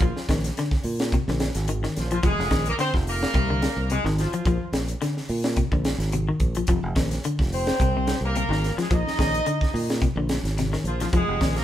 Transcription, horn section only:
Already playing: F3 F4
1.98 F3 F4
2.13 F3 F4
2.25 G#3 G#4
2.68 A#3 A#4
2.80 C4 C5
3.09 A#3 A#4
3.91 G#3 G#4
4.20 F3 F4
7.53 C4 C5
8.24 A#3 A#4
8.80 G#3 G#4
8.93 D#4 D#5
10.87 F3 F4
11.01 F3 F4
11.15 G#3 G#4
11.56 A#3 A#4

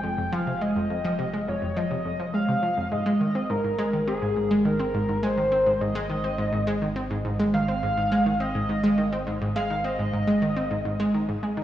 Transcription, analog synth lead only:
Already playing: G5
0.33 F5
0.62 D#5
1.48 C#5
1.77 D#5
2.35 F5
2.92 D#5
3.50 A#4
4.08 G#4
4.66 A#4
5.24 C5
5.81 D#5
7.54 F5
8.40 D#5
9.56 F5
9.85 D#5

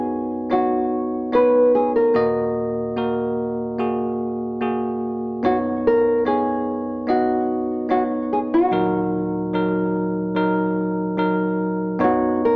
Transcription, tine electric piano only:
Already playing: B1 F#2 B3 D#4 F#4 C#5
0.50 B3 D#4 C#5
1.32 B3 D#4 C#5
2.14 D#2 A#2 A#3 F#4 D#5
2.96 A#3 F#4 A#4
3.79 A#3 F#4 G#4
4.61 A#3 F#4 G#4
5.43 B1 F#2 B3 D#4 C#5
6.25 B3 D#4 C#5
7.07 B3 D#4 D#5
7.89 B3 D#4 C#5
8.71 D#2 A#2 F#3 D#4 A#4
9.53 F#3 D#4 A#4
10.35 F#3 D#4 A#4
11.17 F#3 D#4 A#4
11.99 B1 F#2 B3 D#4 C#5

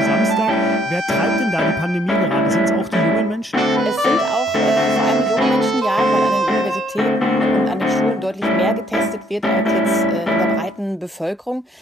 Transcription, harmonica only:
Already playing: G5
0.30 A5
0.51 G5
3.57 D4 F#4 A4
3.76 B4
3.97 D5
4.19 E5
5.40 F#4 G#4 B4
5.61 A4
5.81 C5

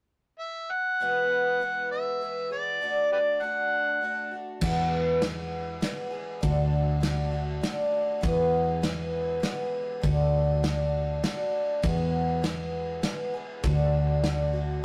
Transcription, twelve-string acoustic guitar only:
1.00 E2 B2 E3 G#3 B3 G#4
1.60 E3 G#3 B3 G#4
2.21 E3 G#3 B3 G#4
2.51 E3 G#3 B3 G#4
2.81 D3 A3 D4 F#4
3.40 D3 A3 D4 F#4
4.01 D3 A3 D4 F#4
4.31 A3 D4 F#4
4.61 E2 B2 E3 G#3 B3 G#4
5.21 E3 G#3 B3 G#4
5.81 E3 G#3 B3 G#4
6.11 E3 G#3 B3 G#4
6.41 D3 A3 D4 F#4
7.00 D3 A3 D4 F#4
7.31 A3 D4 F#4
7.61 D3 A3 D4 F#4
8.21 E2 B2 E3 G#3 B3 G#4
8.82 E3 G#3 B3 G#4
9.40 E3 G#3 B3 G#4
10.02 D3 A3 D4 F#4
10.63 D3 A3 D4 F#4
11.23 D3 A3 D4 F#4
11.82 E2 B2 E3 G#3 B3 G#4
12.42 E3 G#3 B3
12.46 G#4
13.02 E3 G#3 B3 G#4
13.34 E3 G#3 B3 G#4
13.63 D3 A3 D4 F#4
14.24 D3 A3 D4 F#4
14.53 A3 D4 F#4

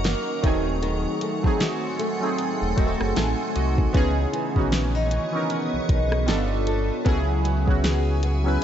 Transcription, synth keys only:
Already playing: F#3 A#3 C#4 D#4 A#4
0.42 F#3 A3 C4 D#4
0.47 G#4
1.43 F#3 A3 C4 D#4
1.47 G#4
2.20 F#3 A3 C4 D#4
2.25 G#4
2.76 F#3 A3 C4 D#4
2.80 G#4
2.87 A4
3.17 G#5
3.56 D#5
3.93 E3 B3 C#4 D#4
3.97 G#4
4.55 D#3 B3 C#4 D#4
4.59 E3 F#4
5.32 E3 B3 C#4 D#4
5.37 A#4
6.26 G3 B3 D4 F4
6.31 A4
7.04 F#3 B3 C#4 E4
7.09 G#4
7.66 F#3 B3 C#4 E4
7.70 F#4
8.44 F#3 B3 C#4 E4
8.48 B4

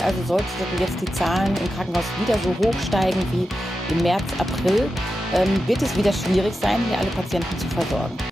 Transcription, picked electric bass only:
0.01 E1
0.09 E1
0.39 B1
0.78 E1
0.88 E1
0.98 muted picked electric bass stroke
1.07 E1
1.17 F#1
1.27 E1
1.37 E1
1.46 E1
1.56 E1
1.66 E1
1.95 B1
2.34 E1
2.43 E1
2.54 muted picked electric bass stroke
2.63 E1
2.73 F#1
2.82 E1
2.93 E1
3.02 E1
3.12 E1
3.22 E1
3.51 B1
3.89 E1
4.00 E1
4.09 muted picked electric bass stroke
4.19 E1
4.29 F#1
4.39 E1
4.48 E1
4.58 E1
4.68 E1
4.78 E1
4.97 A1
5.36 G1
5.46 E1
5.56 E1
5.65 muted picked electric bass stroke
5.75 E1
5.85 F#1
5.96 E1
6.05 E1
6.15 E1
6.24 E1
6.34 E1
6.64 B1
7.03 E1
7.12 E1
7.22 muted picked electric bass stroke
7.32 E1
7.42 F#1
7.51 E1
7.61 E1
7.71 E1
7.80 E1
7.91 E1
8.20 B1

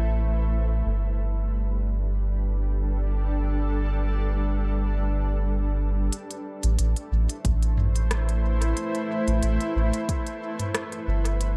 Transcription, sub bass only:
Already playing: A1
0.86 G1
6.63 A1
6.79 A1
7.12 A1
7.45 A1
9.27 A1
9.43 A1
9.76 A1
11.07 G1

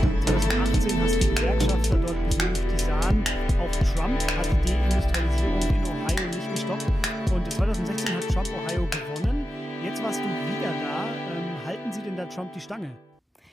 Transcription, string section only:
Already playing: C#3 A3 E4
0.03 A4
1.93 D3 G3 B3 E4
5.70 C#3 A3
7.59 A4
9.24 D3 B3 E4 G4

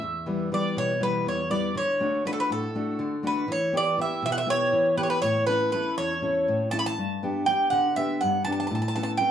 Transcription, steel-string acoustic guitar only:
0.02 E2
0.26 E3 G3 B3
0.52 E3 G3 B3
0.77 B2
1.00 E3 G3 B3
1.26 E2
1.50 E3 G3 B3
1.75 D3
2.00 A3 D4 F#4
2.25 A3 D4 F#4
2.50 A2
2.75 A3 D4 F#4
2.99 D3
3.23 A3 D4 F#4
3.48 E3
3.73 B3 E4 G4
3.98 B3 E4 G4
4.22 B2
4.47 B3 E4 G4
4.73 E3
4.97 B3 E4 G4
5.23 A2
5.48 C#4 E4 A4
5.73 C#4 E4 A4
5.98 E2
6.22 C#4 E4 A4
6.48 A2
6.73 C#4 E4 A4
6.98 G2
7.23 B3 D4 G4
7.47 B3 D4 G4
7.72 D3
7.97 B3 D4 G4
8.23 G2
8.46 B3 D4 G4
8.71 A2
8.96 B3 C#4 A4
9.21 B3 C#4 A4

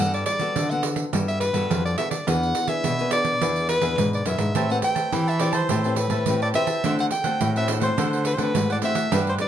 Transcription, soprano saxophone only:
0.14 D5
0.26 D5
0.70 F#5
1.28 E5
1.40 B4
1.85 D5
1.98 E5
2.11 D5
2.28 F#5
2.68 E5
3.12 D5
3.70 B4
4.15 D5
4.26 E5
4.71 F#5
4.84 G5
5.29 E5
5.41 D5
5.54 C5
5.98 B4
6.42 D5
6.55 E5
7.00 F#5
7.12 G5
7.57 E5
7.83 C5
8.27 B4
8.34 C5
8.43 B4
8.72 D5
8.85 E5
9.29 C5
9.41 D5

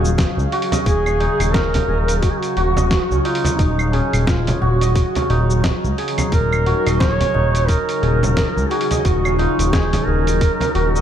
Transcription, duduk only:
Already playing: F#4
0.86 G#4
1.54 A#4
2.21 F#4
2.30 G#4
2.38 F#4
3.23 F4
3.58 D#4
3.92 C#4
4.27 F4
4.61 F#4
6.32 A#4
6.99 C#5
7.68 A#4
8.69 G#4
9.04 F#4
9.38 F4
9.72 G#4
10.05 A#4

